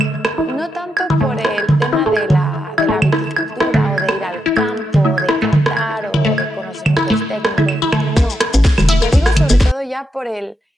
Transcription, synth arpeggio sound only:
0.38 E4
1.10 E4
1.20 A3
1.93 E4
2.06 A3
2.78 E4
2.88 A3
3.60 E4
3.74 A3
4.46 E4
4.57 A3
5.29 E4
5.42 A3
6.14 E4
6.25 A3
6.97 E4
7.10 A3
7.82 E4
7.92 A3
8.17 A3
8.89 E4
9.02 A3

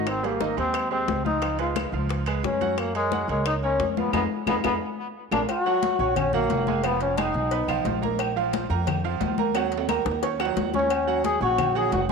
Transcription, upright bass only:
Already playing: G#1
0.57 D#2
1.08 C#2
1.92 C#2
2.43 F#2
3.28 C#2
3.79 F2
4.13 F2
4.46 F2
4.64 F2
5.31 A#1
5.99 A#1
6.49 F1
7.34 B1
7.68 B1
7.85 A#1
8.70 F2
9.21 D#2
10.05 D#2
10.56 D#2
11.41 A#1
11.92 F1

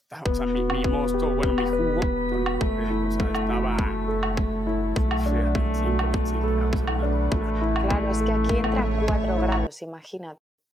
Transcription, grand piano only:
0.26 B3
0.55 F#4
0.85 B3
1.14 G4
1.44 B3
1.73 B4
2.02 B3
2.32 F#4
2.61 A3
2.90 E4
3.20 A3
3.49 F#4
3.78 A3
4.08 A4
4.38 A3
4.67 E4
4.96 A3
5.26 D4
5.55 A3
5.85 F#4
6.14 A3
6.44 A4
6.73 A3
7.03 D4
7.32 A3
7.61 E4
7.91 A3
8.20 A4
8.49 A3
8.79 A3
9.08 A3
9.38 E4

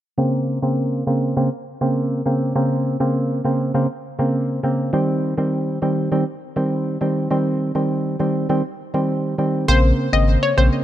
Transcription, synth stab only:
0.18 C#3 A#3 C4
0.62 C#3 A#3 C4
1.07 C#3 A#3 C4
1.36 C#3 A#3 C4
1.81 C#3 A#3 C4
2.26 C#3 A#3 C4
2.55 C#3 A#3 C4
3.00 C#3 A#3 C4
3.44 C#3 A#3 C4
3.74 C#3 A#3 C4
4.19 C#3 A#3 C4
4.63 C#3 A#3 C4
4.93 D#3 G3 C4
5.37 D#3 G3 C4
5.82 D#3 G3 C4
6.12 D#3 G3 C4
6.56 D#3 G3 C4
7.01 D#3 G3 C4
7.31 D#3 G3 C4
7.75 D#3 G3 C4
8.20 D#3 G3 C4
8.49 D#3 G3 C4
8.94 D#3 G3 C4
9.38 D#3 G3 C4
9.68 C#3 A#3 C4
10.13 C#3 A#3 C4
10.57 C#3 A#3 C4

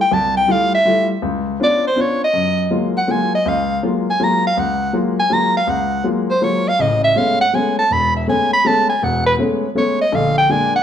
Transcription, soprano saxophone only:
0.01 G5
0.14 A5
0.37 G5
0.51 F5
0.75 E5
1.63 D5
1.87 C5
2.01 C#5
2.24 D#5
2.98 F#5
3.11 G#5
3.35 D#5
3.48 F5
4.10 G#5
4.24 A#5
4.47 F5
4.59 F#5
5.20 G#5
5.33 A#5
5.57 F5
5.70 F#5
6.31 C5
6.44 C#5
6.68 F5
6.81 D#5
7.04 E5
7.18 F5
7.41 F#5
7.55 G#5
7.79 A5
7.93 B5
8.17 E5
8.29 G#5
8.53 B5
8.67 A5
8.90 G#5
9.04 F#5
9.27 B4
9.78 C#5
10.01 D#5
10.15 F5
10.38 G5
10.51 G#5
10.76 F#5

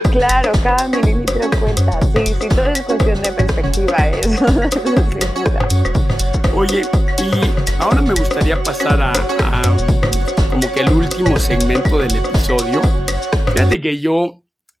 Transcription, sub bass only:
0.19 F#1
0.29 F#1
0.54 F#1
1.18 F#1
1.77 F#2
1.91 E1
2.16 F#1
2.26 F#1
2.51 F#1
3.14 F#1
3.39 A1
3.64 E1
3.74 F#1
4.13 F#1
4.23 F#1
4.47 F#1
5.11 F#1
5.70 F#2
5.85 E1
6.09 F#1
6.19 F#1
6.44 F#1
7.67 F#1
8.06 F#1
8.16 F#1
8.41 F#1
9.05 F#1
9.64 F#2
9.78 E1
10.03 F#1
10.13 F#1
10.38 F#1
11.01 F#1
11.26 A1
11.51 E1
11.61 F#1
12.00 F#1
12.10 F#1
12.34 F#1
12.98 F#1
13.57 F#2
13.72 E1

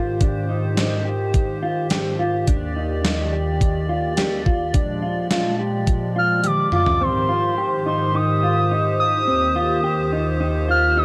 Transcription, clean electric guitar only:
Already playing: F4
0.21 D4
0.49 D#4
0.77 D#4
1.05 G4
1.63 F4
1.91 G4
2.19 F4
2.47 D4
2.76 D#4
3.05 D#4
3.33 G4
3.89 F4
4.17 G4
4.46 F4
4.74 D4
5.02 F4
5.31 F4
5.59 G4
6.16 F4
6.44 G4
6.72 F4
7.01 C4
7.29 F4
7.58 G4
7.86 D#4
8.15 D#4
8.43 F4
8.71 D#4
9.28 C4
9.56 F4
9.84 G4
10.12 D#4
10.40 D#4
10.69 F4
10.97 D#4

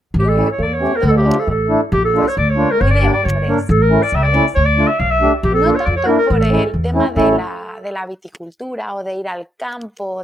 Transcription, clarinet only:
0.19 G4
0.28 A4
0.51 C#5
0.62 D5
0.73 C#5
0.96 A#4
1.06 A4
1.17 G4
1.39 A4
1.50 A4
1.93 G4
2.04 A4
2.28 C#5
2.38 D5
2.50 C#5
2.71 A#4
2.81 C#5
2.91 D5
3.13 D5
3.24 C#5
3.70 A4
3.82 A#4
4.02 D5
4.15 E5
4.23 D5
4.55 C#5
4.65 D5
4.87 E5
4.99 F5
5.10 E5
5.43 G4
5.54 A4
5.75 C#5
5.86 D5
5.96 C#5
6.06 A#4
6.18 A#4
6.29 A#4
6.40 A4
7.16 A4

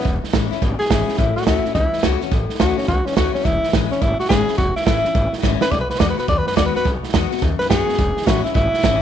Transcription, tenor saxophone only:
Already playing: B3
0.79 G#4
1.18 E4
1.36 F#4
1.46 E4
1.74 E4
2.59 F#4
2.78 C#4
2.88 F#4
3.06 C#4
3.17 F#4
3.35 C#4
3.45 E4
3.91 C#4
4.02 E4
4.20 F#4
4.29 G#4
4.57 F#4
4.76 E4
4.86 E4
5.62 B4
5.71 D5
5.81 B4
5.91 B4
6.00 D5
6.10 B4
6.19 B4
6.29 D5
6.38 B4
6.47 B4
6.57 D5
6.66 B4
6.76 B4
7.59 B4
7.70 G#4
8.26 F#4
8.44 E4
8.55 E4

